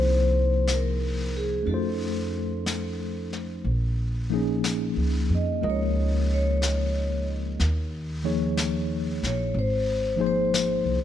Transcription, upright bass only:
0.00 1.62 C2 medium
1.66 3.61 F2 medium
3.64 4.93 A#1 medium
4.96 5.27 C#2 medium
5.30 5.60 F2 medium
5.63 7.55 C#2 medium
7.60 9.18 D#2 medium
9.23 9.53 A#1 medium
9.54 10.80 G#1 medium
10.85 11.04 C2 medium

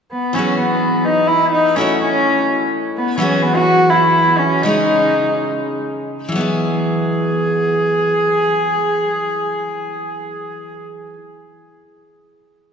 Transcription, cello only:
0.11 0.36 B3 medium
0.35 0.57 C#4 medium
0.58 1.06 B3 medium
1.05 1.29 D#4 medium
1.27 1.52 E4 medium
1.52 1.77 D#4 medium
1.76 2.00 C#4 medium
2.01 2.68 C#4 medium
2.96 3.18 B3 medium
3.19 3.44 C#4 medium
3.42 3.56 B3 medium
3.55 3.91 F#4 loud
3.90 4.40 E4 medium
4.38 4.64 C#4 medium
4.62 5.72 D#4 medium
6.33 10.80 G#4 medium

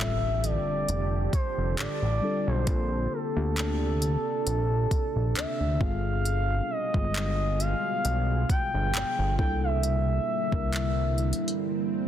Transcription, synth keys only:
0.00 2.21 G3 medium
0.00 2.22 C4 medium
0.00 2.23 D4 medium
0.00 2.23 F4 medium
0.00 2.24 A4 medium
2.21 2.60 G3 medium
2.21 2.60 C4 medium
2.21 2.61 D4 medium
2.21 2.61 F4 medium
2.21 2.61 A4 medium
2.66 3.23 A#3 medium
2.66 3.24 C4 medium
2.66 3.24 D4 medium
2.66 3.24 F4 medium
2.66 3.25 A4 medium
3.35 4.84 A#3 medium
3.35 4.84 C4 medium
3.35 4.84 D4 medium
3.35 4.85 F4 medium
3.35 4.85 G4 medium
5.79 6.73 G3 medium
5.79 6.74 B3 medium
5.79 6.74 D4 medium
5.79 6.74 F4 medium
5.79 6.75 G#4 medium
6.93 8.42 D3 medium
6.93 8.42 G3 medium
6.93 7.00 G#3 medium
6.93 8.43 F4 medium
6.93 8.43 G#4 medium
7.01 8.45 B3 medium
9.38 10.32 G3 medium
9.38 10.32 A#3 medium
9.38 10.32 D4 medium
9.38 10.33 E4 medium
9.38 10.33 A4 medium
10.51 12.00 G3 medium
10.51 12.00 A#3 medium
10.51 12.00 D4 medium
10.51 12.01 E4 medium
10.51 12.01 A#4 medium

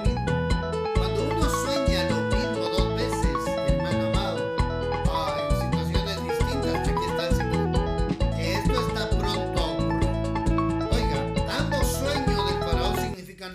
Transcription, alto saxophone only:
0.27 0.70 B4 loud
0.72 1.44 A4 loud
1.42 1.68 B4 loud
1.67 2.12 C#5 loud
2.11 2.55 B4 loud
2.56 3.24 A4 loud
3.23 3.46 B4 medium
3.46 3.89 C#5 loud
3.92 4.34 C#5 loud
4.36 5.07 B4 medium
5.05 5.26 C#5 medium
5.27 5.69 D5 loud
6.30 6.43 A#4 loud
6.42 6.55 B4 medium
6.53 6.66 G#4 loud
6.64 6.78 E4 medium
6.76 6.89 F#4 medium
6.87 7.01 G#4 medium
7.00 7.11 A4 medium
7.10 7.22 B4 loud
7.21 7.33 C5 loud
7.32 7.45 B4 medium
7.43 7.55 A4 medium
7.54 7.68 G#4 medium
7.66 7.79 F#4 medium
7.78 8.11 G#4 medium
8.69 9.15 A4 loud
9.14 9.35 F#4 medium
9.37 9.63 F#4 medium
9.62 10.04 E4 medium
10.07 10.47 E4 medium
10.50 10.88 E4 medium
10.86 11.62 A4 medium
12.27 12.76 G#4 loud
12.74 12.96 F#4 loud
12.97 13.07 F#4 medium

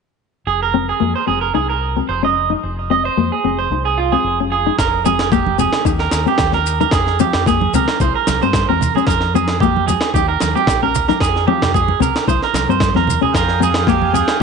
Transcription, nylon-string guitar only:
0.74 0.95 C4 medium
1.00 1.21 A#3 medium
1.27 1.48 C4 medium
1.54 1.75 D#4 medium
1.96 2.17 C4 medium
2.23 2.44 C#4 medium
2.50 2.60 D#4 medium
2.90 3.11 C4 medium
3.17 3.38 A#3 medium
3.44 3.65 C4 medium
3.72 3.92 D#4 medium
4.12 4.33 C4 medium
4.40 4.60 C#4 medium
4.67 4.76 D#4 medium
5.06 5.26 C4 medium
5.32 5.53 A#3 medium
5.58 5.79 C4 medium
5.85 6.06 D#4 medium
6.26 6.47 C4 medium
6.52 6.73 C#4 medium
6.80 6.90 D#4 medium
7.20 7.40 C4 medium
7.47 7.67 A#3 medium
7.75 7.94 C4 medium
8.01 8.21 E4 medium
8.43 8.62 C4 medium
8.70 8.89 C4 medium
8.97 9.05 C#4 medium
9.35 9.55 C4 medium
9.62 9.82 A#3 medium
9.90 muted nylon-string guitar stroke medium
10.16 10.35 D#4 medium
10.56 10.76 C4 medium
10.83 11.03 C#4 medium
11.09 11.18 D#4 medium
11.48 11.68 C4 medium
11.75 muted nylon-string guitar stroke medium
12.00 12.21 C4 medium
12.28 12.48 E4 medium
12.69 12.89 C4 medium
12.96 13.16 C4 medium
13.21 13.31 C#4 medium
13.60 13.81 C4 medium
13.88 14.08 A#3 medium
14.13 14.34 C4 medium

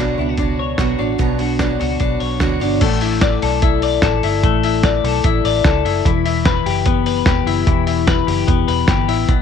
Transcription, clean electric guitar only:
0.00 1.18 B2 medium
0.00 0.39 D4 medium
0.00 0.18 F#4 medium
0.00 0.58 C#5 medium
0.19 0.29 E4 medium
0.29 0.78 F#4 soft
0.39 0.99 D4 medium
0.59 2.19 C#5 medium
0.79 1.39 F#4 medium
0.99 1.60 D4 medium
1.19 2.82 B2 medium
1.40 1.79 F#4 soft
1.60 2.00 D4 medium
1.80 2.40 F#4 medium
2.00 2.61 D4 medium
2.20 2.85 C#5 medium
2.41 2.86 F#4 medium
2.62 3.02 D4 medium
2.82 4.43 A3 medium
3.02 3.62 E4 medium
3.22 3.82 D5 medium
3.43 4.02 A4 medium
3.63 4.24 E4 medium
3.83 4.84 D5 medium
4.04 5.04 A4 medium
4.24 4.64 E4 medium
4.44 6.05 A3 medium
4.64 5.24 E4 medium
4.85 5.44 D5 medium
5.05 5.64 A4 medium
5.25 5.85 E4 medium
5.45 6.09 D5 medium
5.65 6.09 A4 medium
5.85 6.25 E4 medium
6.06 7.66 E3 medium
6.26 7.46 E4 medium
6.46 7.06 B4 medium
6.66 7.25 G4 medium
6.86 8.47 B3 medium
7.06 8.07 B4 medium
7.26 8.26 G4 medium
7.47 7.86 E4 medium
7.67 9.29 E3 medium
7.87 9.07 E4 medium
8.07 8.68 B4 medium
8.27 8.87 G4 medium
8.47 9.41 B3 medium
8.68 9.41 B4 medium
8.88 9.33 G4 medium
9.09 9.33 E4 medium
9.29 9.41 B2 medium

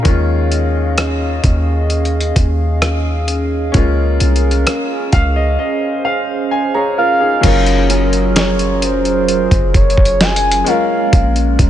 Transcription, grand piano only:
0.03 3.69 D#3 medium
0.03 3.70 G#3 medium
0.03 3.70 C#4 medium
0.08 3.72 F4 medium
3.72 7.39 G#3 medium
3.72 7.40 A#3 medium
3.72 7.38 C#4 medium
3.77 6.49 F4 medium
5.13 5.34 F5 medium
5.36 5.57 D#5 medium
5.59 6.02 D#5 medium
6.05 6.48 F5 medium
6.51 6.73 G#5 medium
6.74 6.97 G#4 medium
6.74 6.96 C#5 medium
6.74 7.40 A#5 medium
6.98 7.20 F4 medium
6.98 7.20 A#4 medium
7.20 7.65 D#4 medium
7.20 7.64 G#4 medium
7.41 10.61 F#3 medium
7.41 10.62 A#3 medium
7.41 10.63 C#4 medium
7.41 10.63 F4 medium
7.46 10.64 A#4 medium
10.64 11.69 G#3 medium
10.64 11.69 A#3 medium
10.64 11.69 C#4 medium
10.64 11.69 F4 medium
10.69 11.69 A#4 medium

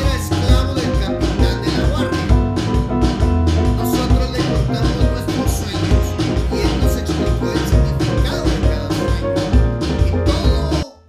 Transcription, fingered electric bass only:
0.03 0.27 F1 medium
0.31 0.46 F#1 medium
0.49 0.72 F1 loud
0.76 0.91 G1 medium
0.93 1.32 G#1 medium
1.39 1.66 A#1 medium
1.66 1.85 C2 medium
1.84 2.07 G1 medium
2.11 2.26 F1 medium
2.29 2.53 G1 loud
2.57 2.72 A1 medium
2.74 3.13 B1 medium
3.20 3.58 E2 medium
3.64 3.88 A1 medium
3.93 4.08 B1 medium
4.10 4.34 C2 loud
4.37 4.52 G#1 medium
4.55 4.94 A#1 medium
5.01 5.39 G1 medium
5.46 5.69 F1 medium
5.73 5.88 G1 medium
5.91 6.14 F1 loud
6.19 6.34 A#1 medium
6.36 6.75 C2 medium
6.82 7.20 D#2 medium
7.27 7.50 A#1 medium
7.54 7.69 C2 medium
7.72 7.96 C#2 loud
8.00 8.15 A#1 medium
8.17 8.56 G#1 medium
8.63 9.01 G1 medium
9.08 9.31 G1 medium
9.36 9.51 G#1 medium
9.53 9.77 A#1 loud
9.82 9.96 D2 medium
9.98 10.37 F2 medium
10.44 10.83 D2 medium

